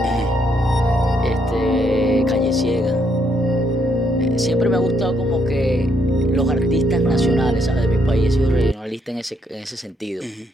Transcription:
Already playing: A#1 F2 G#3 A#3 F4 A#4
1.54 A#1 F2 A#4
7.05 C#2

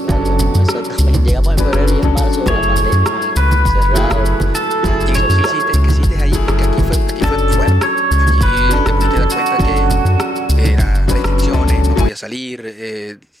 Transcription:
Already playing: F#3 C#4 D4 A4
0.08 F#1 F#3 C#4 D4 A4, kick, high conga, shaker
0.25 shaker
0.39 low conga, shaker
0.54 F#2, high conga, shaker
0.69 cross-stick, shaker
0.84 shaker
0.98 C#2, shaker
1.14 high conga, low conga, shaker
1.28 F#1, kick, shaker
1.44 shaker
1.57 F#3 C#4 D4 B4, kick, high conga, shaker
1.73 F#1, cross-stick, shaker
1.88 shaker
2.02 C#2 F#3 C#4 D4 A4, kick, high conga, shaker
2.17 kick, shaker
2.33 shaker
2.46 F#1 F#3 A3 E4 G#4 C#5, kick, high conga, shaker
2.63 shaker
2.76 low conga, shaker
2.92 F#2, high conga, shaker
3.06 cross-stick, shaker
3.22 shaker
3.36 C#2 B4, shaker
3.51 high conga, shaker
3.65 F#1, kick, shaker
3.82 shaker
3.94 F#3 A3 E4 G#4, high conga, shaker
4.10 F#1, cross-stick, low conga, shaker
4.26 shaker
4.40 F#1, high conga, shaker
4.55 A4, shaker
4.71 shaker
4.83 F#1 F#3 A3 E4 G#4, kick, high conga, shaker
5.00 shaker
5.15 C#5, low conga, shaker
5.29 F#2, high conga, shaker
5.44 cross-stick, shaker
5.60 shaker
5.73 C#2, shaker
5.88 high conga, low conga, shaker
6.03 F#1, kick, shaker
6.19 shaker
6.32 F#3 A3 E4 G#4, kick, high conga, shaker
6.48 F#1, cross-stick, shaker
6.63 shaker
6.78 F#1, kick, high conga, shaker
6.92 kick, shaker
7.09 shaker
7.20 F#1 F#3 C#4 D4 A4, kick, high conga, shaker
7.38 shaker
7.52 low conga, shaker
7.67 F#2, high conga, shaker
7.81 C#5, cross-stick, shaker
7.97 shaker
8.11 C#2, shaker
8.27 high conga, shaker
8.40 F#1 B4, kick, shaker
8.57 shaker
8.69 F#3 C#4 D4 A4, high conga, shaker
8.86 F#1, cross-stick, low conga, shaker
9.01 A4, shaker
9.15 F#1, high conga, shaker
9.30 F#4, shaker
9.46 shaker
9.58 F#1 F#3 C#4 D4 A4, kick, high conga, shaker
9.76 shaker
9.90 low conga, shaker
10.05 F#2, high conga, shaker
10.20 cross-stick, shaker
10.36 shaker
10.49 C#2, shaker
10.64 high conga, low conga, shaker
10.78 F#1, kick, shaker
10.95 shaker
11.08 F#3 C#4 D4 B4, kick, high conga, shaker
11.24 F#1, cross-stick, shaker
11.39 shaker
11.52 C#2 F#3 C#4 D4 A4, kick, high conga, shaker
11.68 kick, shaker
11.84 shaker
11.96 F#1 E3 F#3 A3 E4 F#4 G#5, kick, shaker

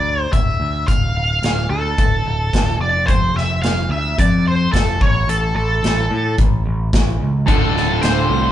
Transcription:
Already playing: D2 D5
0.22 C5
0.33 D1 E5, kick, closed hi-hat
0.60 D2
0.88 D1 F5, kick, closed hi-hat
1.15 D1
1.43 D1, snare, closed hi-hat
1.69 D2 A4
1.98 D1, kick, closed hi-hat
2.26 D1
2.53 kick, snare, closed hi-hat
2.79 F1 D5
3.07 F1 C5, kick, closed hi-hat
3.35 F1 E5, snare
3.62 F1 F5, snare, closed hi-hat
3.89 D2 E5
4.18 F2 D5, kick, closed hi-hat
4.47 C5
4.73 F1 A4, kick, snare, closed hi-hat
5.01 A1 C#5, kick
5.28 A1 A4, closed hi-hat
5.55 A1 A4
5.83 A1, snare, closed hi-hat
6.11 A2
6.38 A1, kick, closed hi-hat
6.66 A1
6.93 A1, kick, snare, closed hi-hat
7.20 C#2
7.46 D1 D2 A2 D3 A3 D4 F4 A4, kick, closed hi-hat
7.61 D3 A3 F4
7.74 D1 D4 F4 A4, snare
7.88 D3 A3 F4
8.01 D1 D2 A2 D3 A3 D4 F4 C5, snare, closed hi-hat
8.05 A4
8.28 C2 A2 D3 A3 D4 F4 A4
8.42 D3 A3 F4

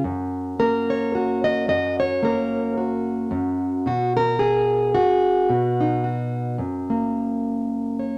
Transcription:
0.04 F#2
0.59 A#3 A#4
0.90 C#5
1.15 F#4
1.44 D#5
1.68 F#2 D#5
2.00 C#5
2.23 A#3 A#4
2.77 F#4
3.31 F#2
3.86 B2 F#4
4.17 A#4
4.39 G#4
4.95 F#2 F#4
5.49 B2
5.81 D#4
6.04 F#4
6.58 F#2
6.90 A#3
7.99 C#5

